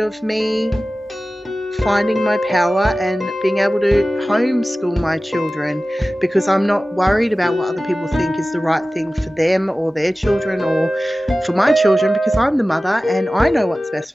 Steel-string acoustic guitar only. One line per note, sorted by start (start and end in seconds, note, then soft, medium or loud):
0.00 0.30 D3 medium
0.00 1.10 D4 soft
0.40 1.81 C5 soft
0.74 1.36 A3 medium
1.10 1.44 F#4 medium
1.45 2.50 F#4 medium
1.78 2.42 D3 medium
1.78 2.14 C5 medium
2.15 2.49 C5 medium
2.50 3.20 D5 medium
2.85 3.48 A3 medium
2.85 3.86 F#4 soft
3.20 5.31 C5 medium
3.91 4.54 D3 medium
3.91 4.26 D4 soft
3.91 7.42 F#4 soft
4.28 6.35 D4 soft
4.96 5.59 A3 medium
5.33 8.13 C5 medium
5.99 6.63 D3 medium
6.36 7.77 D4 soft
7.06 7.70 A3 medium
7.43 7.77 F#4 medium
7.78 8.12 D4 medium
8.11 8.75 C3 medium
8.11 10.94 D#4 medium
10.23 10.86 C3 medium
10.23 12.69 G4 soft
10.23 10.58 C5 soft
10.23 11.29 D#5 soft
10.60 11.98 C5 medium
11.28 11.91 C4 medium
11.28 11.64 F5 medium
11.67 12.35 D#5 medium
11.99 12.30 C5 soft
12.32 12.96 G2 medium
12.69 13.74 G4 soft
13.03 13.39 A#4 soft
13.39 14.02 D4 medium
13.39 14.04 A#4 soft
13.75 14.04 G4 soft